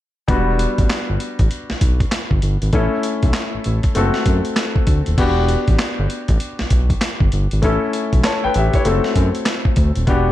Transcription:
0.28 E1 G3 B3 D4 F#4, kick, closed hi-hat
0.59 closed hi-hat
0.78 A1, kick, closed hi-hat
0.90 snare, clap, closed hi-hat
1.09 G1
1.20 closed hi-hat
1.39 A1, kick, closed hi-hat
1.51 closed hi-hat
1.70 B1, snare
1.81 B1, kick, closed hi-hat
2.00 kick, closed hi-hat
2.12 snare, clap, closed hi-hat
2.31 G1, kick
2.42 G1, closed hi-hat
2.62 G#1, closed hi-hat
2.73 A1 A3 C#4 E4 A4, kick, closed hi-hat
3.03 closed hi-hat
3.23 B1, kick, closed hi-hat
3.34 snare, clap, closed hi-hat
3.54 A1
3.64 A1, closed hi-hat
3.83 kick, closed hi-hat
3.95 F#1 A3 C4 F#4 A4, closed hi-hat
4.14 snare
4.26 F#2, kick, closed hi-hat
4.45 closed hi-hat
4.56 snare, clap, closed hi-hat
4.76 kick
4.87 D2, kick, closed hi-hat
5.06 D#1, closed hi-hat
5.18 E1 B3 D4 F#4 G4, kick, closed hi-hat, crash
5.49 closed hi-hat
5.68 A1, kick, closed hi-hat
5.79 snare, clap, closed hi-hat
5.99 G1
6.10 closed hi-hat
6.28 A1, kick, closed hi-hat
6.40 closed hi-hat
6.59 B1, snare
6.70 B1, kick, closed hi-hat
6.90 kick, closed hi-hat
7.01 snare, clap, closed hi-hat
7.20 G1, kick
7.32 G1, closed hi-hat
7.51 G#1, closed hi-hat
7.62 A1 A3 C#4 E4 A4, kick, closed hi-hat
7.93 closed hi-hat
8.13 B1, kick, closed hi-hat
8.24 C#5 A5, snare, clap, closed hi-hat
8.44 A1 B4 G5
8.54 A1 G4 E5, closed hi-hat
8.73 E4 C#5, kick, closed hi-hat
8.85 F#1 A3 C4 F#4 A4, closed hi-hat
9.04 snare
9.16 F#2, kick, closed hi-hat
9.35 closed hi-hat
9.46 snare, clap, closed hi-hat
9.65 kick
9.76 D2, kick, closed hi-hat
9.96 D#1, closed hi-hat
10.07 E1 B3 D4 F#4 G4, kick, closed hi-hat

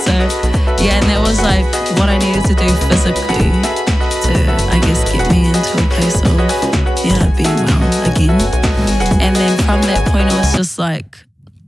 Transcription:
Already playing: F#4 B4 C#5 B5
0.06 kick, snare, closed hi-hat, shaker
0.19 F#4 A4 B4 D#5, snare, shaker
0.29 B3, open hi-hat, shaker
0.43 B1, closed hi-hat, shaker
0.53 kick, closed hi-hat, shaker
0.67 F#4 A4 B4 E5, shaker
0.78 F#1, open hi-hat, shaker
0.91 B1, closed hi-hat, shaker
1.02 F#4 A4 B4 D#5, kick, snare, closed hi-hat, shaker
1.14 A1, snare, shaker
1.25 G#1 G#4, open hi-hat, shaker
1.38 D#1 F#4 G#4 B4 D#5 F#5, closed hi-hat, shaker
1.44 closed hi-hat
1.49 G#1, kick, shaker
1.63 shaker
1.70 F#4 G#4 B4 D#5 B5, open hi-hat, shaker
1.79 G#5
1.86 closed hi-hat, open hi-hat, shaker
1.96 kick, snare, closed hi-hat, shaker
1.98 shaker
2.10 F#4 G#4 B4 C#5, shaker
2.21 snare, open hi-hat, shaker
2.33 G#1, closed hi-hat, shaker
2.44 C#4, kick, closed hi-hat, shaker
2.57 F#4 B4 C#5 D#5, shaker
2.68 C#2, open hi-hat, shaker
2.81 C#2, snare, closed hi-hat, shaker
2.92 F#4 B4 C#5 D#5, kick, snare, closed hi-hat, shaker
3.05 B1, closed hi-hat, shaker
3.16 C#2, open hi-hat, shaker
3.29 G#1 F#4 G#4 A4 F#5, closed hi-hat, shaker
3.34 closed hi-hat
3.40 F#1 F#4, kick, shaker
3.53 shaker
3.63 F#4 G#4 A4 E5, snare, open hi-hat, shaker
3.73 C#5, closed hi-hat
3.77 shaker
3.87 kick, snare, closed hi-hat, shaker
4.00 F#4 A4 B4 D#5, snare, shaker
4.11 B3, open hi-hat, shaker
4.24 B1, closed hi-hat, shaker
4.35 kick, closed hi-hat, shaker
4.48 F#4 A4 B4 E5, shaker
4.58 F#1, open hi-hat, shaker
4.72 B1, closed hi-hat, shaker
4.82 F#4 A4 B4 D#5, kick, snare, closed hi-hat, shaker
4.95 A1, snare, shaker
5.06 G#1 G#4, open hi-hat, shaker
5.19 D#1 F#4 G#4 B4 F#5, closed hi-hat, shaker
5.25 D#5, closed hi-hat
5.30 G#1, kick, closed hi-hat, shaker
5.43 G#5, shaker
5.54 F#4 G#4 B4 D#5 B5, open hi-hat, shaker
5.67 open hi-hat, shaker
5.77 kick, snare, closed hi-hat, shaker
5.91 F#4 G#4 B4 C#5, snare, shaker
6.02 snare, open hi-hat, shaker
6.14 G#1, kick, closed hi-hat, shaker
6.25 C#4, kick, snare, closed hi-hat, shaker
6.38 F#4 B4 C#5 D#5, shaker
6.49 F#4 B4 C#5 G#5, open hi-hat, shaker
6.62 C#2, snare, closed hi-hat, shaker
6.73 C#2, kick, snare, closed hi-hat, shaker
6.86 F#4 B4 C#5 F#5, shaker
6.97 open hi-hat, shaker
7.09 G#1, closed hi-hat, shaker
7.11 shaker
7.15 closed hi-hat
7.20 F#1 F#4 G#5, kick, shaker
7.27 C#5
7.34 shaker
7.44 F#4 G#4 A4 E5, snare, open hi-hat, shaker
7.57 closed hi-hat, shaker
7.67 kick, snare, closed hi-hat, shaker
7.81 F#4 A4 B4 D#5, snare, shaker
7.92 B3, open hi-hat, shaker
8.05 B1, closed hi-hat, shaker
8.16 kick, closed hi-hat, shaker
8.29 F#4 A4 B4 E5, shaker
8.39 F#1, open hi-hat, shaker
8.53 B1, closed hi-hat, shaker
8.63 F#4 A4 B4 D#5, kick, snare, closed hi-hat, shaker
8.76 A1, snare, shaker
8.87 G#1 G#4, open hi-hat, shaker
9.00 D#1 F#4 G#4 B4 F#5, closed hi-hat, shaker
9.05 G#5, closed hi-hat
9.11 G#1, kick, shaker
9.25 shaker
9.29 D#5
9.35 F#4 G#4 B4 D#5, open hi-hat, shaker
9.41 B5
9.48 closed hi-hat, open hi-hat, shaker
9.58 kick, snare, closed hi-hat, shaker
9.72 F#4 G#4 B4 C#5, shaker
9.82 snare, open hi-hat, shaker
9.95 G#1, closed hi-hat, shaker
10.06 C#4, kick, closed hi-hat, shaker
10.19 F#4 B4 C#5 D#5, shaker
10.30 C#2, open hi-hat, shaker
10.43 C#2, snare, closed hi-hat, shaker
10.54 F#4 B4 C#5 D#5, kick, snare, closed hi-hat, shaker

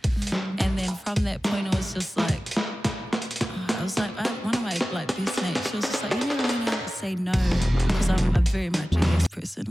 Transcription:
0.04 kick, closed hi-hat
0.22 closed hi-hat
0.27 closed hi-hat
0.32 snare
0.60 kick, snare, closed hi-hat
0.78 closed hi-hat
0.80 closed hi-hat
0.83 closed hi-hat
0.85 closed hi-hat
0.88 closed hi-hat
1.06 closed hi-hat
1.16 kick, closed hi-hat
1.44 snare, closed hi-hat
1.72 kick, snare, closed hi-hat
2.00 closed hi-hat
2.18 snare
2.28 kick, closed hi-hat
2.46 closed hi-hat
2.51 closed hi-hat
2.56 snare
2.84 kick, snare, closed hi-hat
3.13 snare, closed hi-hat
3.22 closed hi-hat
3.31 closed hi-hat
3.36 closed hi-hat
3.41 kick, snare, closed hi-hat
3.69 snare, closed hi-hat
3.97 kick, snare, closed hi-hat
4.25 snare, closed hi-hat
4.53 kick, snare, closed hi-hat
4.71 closed hi-hat
4.76 closed hi-hat
4.81 snare
5.09 kick, snare, closed hi-hat
5.27 snare, closed hi-hat
5.34 snare, closed hi-hat
5.37 closed hi-hat
5.43 closed hi-hat
5.47 closed hi-hat
5.55 snare, closed hi-hat
5.65 kick, snare, closed hi-hat
5.83 snare
5.94 snare, closed hi-hat
6.11 snare
6.21 kick, snare, closed hi-hat
6.30 snare
6.39 snare
6.44 snare
6.49 snare, closed hi-hat
6.67 snare
6.72 snare
7.33 E1, kick, closed hi-hat, crash
7.51 snare
7.62 closed hi-hat
7.80 closed hi-hat
7.89 snare, closed hi-hat
8.18 E1, snare, closed hi-hat
8.36 kick
8.46 closed hi-hat
8.74 snare, closed hi-hat
8.91 E2
9.02 snare, closed hi-hat
9.20 closed hi-hat

